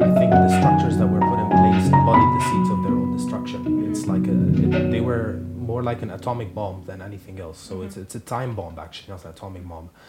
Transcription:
0, 0, Header, 1, 2, 480
1, 0, Start_track
1, 0, Key_signature, 5, "major"
1, 0, Tempo, 606673
1, 242, Time_signature, 3, 2, 24, 8
1, 1202, Tempo, 643087
1, 1682, Tempo, 697674
1, 2162, Tempo, 778210
1, 2642, Tempo, 881057
1, 3122, Tempo, 920245
1, 5617, End_track
2, 0, Start_track
2, 0, Title_t, "Felt piano"
2, 0, Program_c, 0, 0
2, 0, Control_c, 0, 64, 127
2, 0, Note_on_c, 0, 47, 60
2, 0, Note_on_c, 0, 54, 46
2, 0, Note_on_c, 0, 63, 54
2, 0, Note_on_c, 0, 66, 55
2, 0, Note_on_c, 0, 75, 79
2, 4, Note_off_c, 0, 54, 0
2, 4, Note_on_c, 0, 54, 46
2, 10, Note_off_c, 0, 75, 0
2, 10, Note_on_c, 0, 75, 63
2, 128, Note_on_c, 0, 76, 65
2, 130, Note_off_c, 0, 75, 0
2, 212, Note_off_c, 0, 63, 0
2, 214, Note_off_c, 0, 47, 0
2, 230, Note_off_c, 0, 66, 0
2, 236, Note_off_c, 0, 54, 0
2, 237, Note_off_c, 0, 76, 0
2, 250, Note_on_c, 0, 78, 61
2, 253, Control_c, 0, 64, 0
2, 256, Note_on_c, 0, 42, 43
2, 381, Control_c, 0, 64, 127
2, 468, Note_off_c, 0, 78, 0
2, 493, Note_on_c, 0, 80, 52
2, 494, Note_on_c, 0, 51, 30
2, 726, Note_on_c, 0, 54, 35
2, 961, Note_on_c, 0, 82, 53
2, 976, Note_off_c, 0, 80, 0
2, 1180, Note_off_c, 0, 42, 0
2, 1187, Note_off_c, 0, 51, 0
2, 1192, Note_off_c, 0, 54, 0
2, 1195, Note_on_c, 0, 80, 59
2, 1208, Note_on_c, 0, 42, 44
2, 1211, Note_off_c, 0, 82, 0
2, 1211, Control_c, 0, 64, 0
2, 1332, Control_c, 0, 64, 127
2, 1449, Note_on_c, 0, 49, 32
2, 1509, Note_on_c, 0, 82, 64
2, 1526, Note_off_c, 0, 80, 0
2, 1664, Note_on_c, 0, 83, 72
2, 1670, Note_off_c, 0, 42, 0
2, 1677, Note_on_c, 0, 47, 41
2, 1679, Note_off_c, 0, 49, 0
2, 1681, Note_off_c, 0, 82, 0
2, 1692, Control_c, 0, 64, 0
2, 1828, Control_c, 0, 64, 127
2, 1927, Note_on_c, 0, 54, 31
2, 2172, Note_on_c, 0, 59, 35
2, 2610, Note_off_c, 0, 83, 0
2, 2653, Note_on_c, 0, 63, 29
2, 2856, Note_off_c, 0, 54, 0
2, 2878, Note_on_c, 0, 54, 29
2, 3005, Note_on_c, 0, 35, 26
2, 3055, Note_on_c, 0, 42, 26
2, 3099, Note_off_c, 0, 47, 0
2, 3100, Note_on_c, 0, 51, 27
2, 3105, Note_off_c, 0, 59, 0
2, 3113, Note_off_c, 0, 63, 0
2, 3117, Note_off_c, 0, 54, 0
2, 3128, Control_c, 0, 64, 0
2, 3143, Note_on_c, 0, 59, 26
2, 3190, Note_on_c, 0, 66, 25
2, 3214, Control_c, 0, 64, 127
2, 3236, Note_on_c, 0, 73, 29
2, 5052, Note_off_c, 0, 35, 0
2, 5099, Note_off_c, 0, 42, 0
2, 5142, Note_off_c, 0, 51, 0
2, 5185, Note_off_c, 0, 59, 0
2, 5231, Note_off_c, 0, 66, 0
2, 5278, Note_off_c, 0, 73, 0
2, 5617, End_track
0, 0, End_of_file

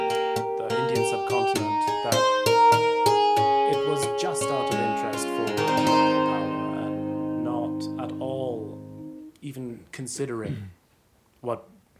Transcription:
0, 0, Header, 1, 2, 480
1, 0, Start_track
1, 0, Key_signature, -4, "major"
1, 0, Tempo, 593472
1, 1236, Time_signature, 3, 2, 24, 8
1, 2206, Tempo, 644468
1, 3166, Tempo, 701754
1, 3646, Tempo, 754717
1, 4126, Tempo, 787402
1, 7748, End_track
2, 0, Start_track
2, 0, Title_t, "Twelve-string acoustic guitar"
2, 0, Program_c, 0, 25
2, 0, Note_on_c, 0, 51, 65
2, 0, Note_on_c, 0, 67, 78
2, 80, Note_on_c, 0, 58, 45
2, 242, Note_off_c, 0, 51, 0
2, 282, Note_off_c, 0, 58, 0
2, 292, Note_on_c, 0, 58, 57
2, 552, Note_off_c, 0, 58, 0
2, 565, Note_on_c, 0, 58, 41
2, 761, Note_off_c, 0, 58, 0
2, 767, Note_off_c, 0, 67, 0
2, 771, Note_on_c, 0, 58, 57
2, 776, Note_on_c, 0, 67, 40
2, 1032, Note_off_c, 0, 67, 0
2, 1049, Note_on_c, 0, 67, 46
2, 1199, Note_off_c, 0, 58, 0
2, 1223, Note_off_c, 0, 67, 0
2, 1257, Note_on_c, 0, 44, 69
2, 1261, Note_on_c, 0, 63, 35
2, 1515, Note_on_c, 0, 68, 43
2, 1684, Note_off_c, 0, 44, 0
2, 1712, Note_off_c, 0, 68, 0
2, 1715, Note_on_c, 0, 72, 95
2, 1724, Note_on_c, 0, 51, 54
2, 1986, Note_off_c, 0, 72, 0
2, 1991, Note_on_c, 0, 70, 85
2, 2166, Note_off_c, 0, 51, 0
2, 2191, Note_off_c, 0, 70, 0
2, 2200, Note_on_c, 0, 70, 83
2, 2213, Note_on_c, 0, 51, 54
2, 2451, Note_off_c, 0, 70, 0
2, 2454, Note_on_c, 0, 68, 72
2, 2636, Note_off_c, 0, 51, 0
2, 2660, Note_off_c, 0, 63, 0
2, 2681, Note_on_c, 0, 44, 61
2, 2685, Note_on_c, 0, 61, 42
2, 2944, Note_off_c, 0, 61, 0
2, 2953, Note_on_c, 0, 61, 40
2, 3124, Note_off_c, 0, 44, 0
2, 3171, Note_on_c, 0, 53, 56
2, 3427, Note_off_c, 0, 61, 0
2, 3435, Note_on_c, 0, 61, 42
2, 3605, Note_off_c, 0, 53, 0
2, 3643, Note_on_c, 0, 44, 55
2, 3649, Note_on_c, 0, 56, 39
2, 3904, Note_off_c, 0, 68, 0
2, 3909, Note_on_c, 0, 65, 40
2, 4081, Note_off_c, 0, 44, 0
2, 4103, Note_off_c, 0, 61, 0
2, 4126, Note_on_c, 0, 44, 47
2, 4127, Note_off_c, 0, 65, 0
2, 4187, Note_on_c, 0, 51, 51
2, 4247, Note_off_c, 0, 56, 0
2, 4249, Note_on_c, 0, 60, 51
2, 4309, Note_on_c, 0, 63, 47
2, 4366, Note_on_c, 0, 72, 64
2, 6259, Note_off_c, 0, 44, 0
2, 6321, Note_off_c, 0, 51, 0
2, 6383, Note_off_c, 0, 60, 0
2, 6386, Note_off_c, 0, 72, 0
2, 6442, Note_off_c, 0, 63, 0
2, 7748, End_track
0, 0, End_of_file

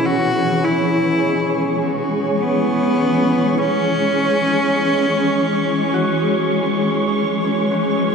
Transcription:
0, 0, Header, 1, 5, 480
1, 0, Start_track
1, 0, Tempo, 500000
1, 7815, End_track
2, 0, Start_track
2, 0, Title_t, "Synth texture"
2, 0, Program_c, 0, 99
2, 53, Note_on_c, 0, 85, 76
2, 7815, Note_off_c, 0, 85, 0
2, 7815, End_track
3, 0, Start_track
3, 0, Title_t, "Synth bell"
3, 0, Program_c, 1, 98
3, 0, Control_c, 1, 64, 127
3, 0, Note_on_c, 1, 73, 62
3, 0, Note_on_c, 1, 75, 46
3, 75, Control_c, 1, 64, 0
3, 246, Control_c, 1, 64, 127
3, 1483, Note_off_c, 1, 73, 0
3, 3743, Note_off_c, 1, 75, 0
3, 5702, Note_on_c, 1, 66, 58
3, 7815, Note_off_c, 1, 66, 0
3, 7815, End_track
4, 0, Start_track
4, 0, Title_t, "Cello"
4, 0, Program_c, 2, 42
4, 52, Note_on_c, 2, 66, 89
4, 618, Note_on_c, 2, 64, 82
4, 633, Note_off_c, 2, 66, 0
4, 1752, Note_off_c, 2, 64, 0
4, 2302, Note_on_c, 2, 59, 88
4, 3444, Note_on_c, 2, 61, 101
4, 3459, Note_off_c, 2, 59, 0
4, 6271, Note_off_c, 2, 61, 0
4, 7815, End_track
5, 0, Start_track
5, 0, Title_t, "Ambient pad"
5, 0, Program_c, 3, 92
5, 0, Note_on_c, 3, 47, 74
5, 0, Note_on_c, 3, 52, 72
5, 0, Note_on_c, 3, 61, 62
5, 0, Note_on_c, 3, 68, 60
5, 0, Note_on_c, 3, 73, 63
5, 354, Note_on_c, 3, 56, 69
5, 2415, Note_off_c, 3, 47, 0
5, 7815, Note_off_c, 3, 52, 0
5, 7815, Note_off_c, 3, 56, 0
5, 7815, Note_off_c, 3, 61, 0
5, 7815, Note_off_c, 3, 68, 0
5, 7815, Note_off_c, 3, 73, 0
5, 7815, End_track
0, 0, End_of_file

